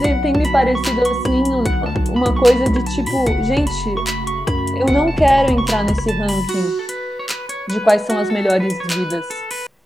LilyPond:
<<
  \new Staff \with { instrumentName = "Clean electric guitar" } { \time 4/4 \key fis \phrygian \tempo 4 = 149 fis''8. a''16 b''8. cis'''16 b''8 cis'''8 b''4 | fis''8 a''8. b''8 cis'''16 b''4 a''8 b''8 | fis''8. a''16 b''8. cis'''16 b''8 cis'''8 b''4 | fis''8 a''8. b''8 cis'''16 b''4 a''8 b''8 |
fis'8. a'16 b'8. cis''16 b'8 cis''8 b'4 | fis'8 a'8. b'8 cis''16 b'4 a'8 b'8 | }
  \new Staff \with { instrumentName = "Analog synth pad" } { \time 4/4 \key fis \phrygian <d b fis'>1~ | <d b fis'>1 | <cis a fis'>1~ | <cis a fis'>1 |
r1 | r1 | }
  \new Staff \with { instrumentName = "808-style bass" } { \clef bass \time 4/4 \key fis \phrygian b,,8. b,,2~ b,,16 b,,4 | b,,8 d,16 b,,8 d,16 b,,4 b,,4 b,16 b,,16 | fis,,8. fis,,2~ fis,,16 fis,4 | fis,,8 e,,16 e,,8. fis,,8. a,,16 fis,,4. |
r1 | r1 | }
  \new DrumStaff \with { instrumentName = "Drums" } \drummode { \time 4/4 <hh bd>8. bd16 hh4 <hc hh>8 hh8 <hh bd ss>8 hh8 | <hh bd>8. bd16 hh8 <hh bd>8 <hc hh>8 <hh bd>16 ss16 hh8 hho8 | <hh bd>8. bd16 hh4 <hc hh>8 hh8 <hh bd ss>8 hh8 | <hh bd>8. bd16 hh8 <hh bd>8 <hc hh>8 <hh bd>16 ss16 hh8 hho8 |
<cymc hh>4 hh4 <hc hh>8 hh8 hh8 hh8 | hh4 hh8 hh8 <hc hh>8 hh8 hh8 hho8 | }
>>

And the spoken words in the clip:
tem me parecido assim uma, uma coisa de tipo, gente, eu não quero entrar nesse ranking de quais são as melhores vidas.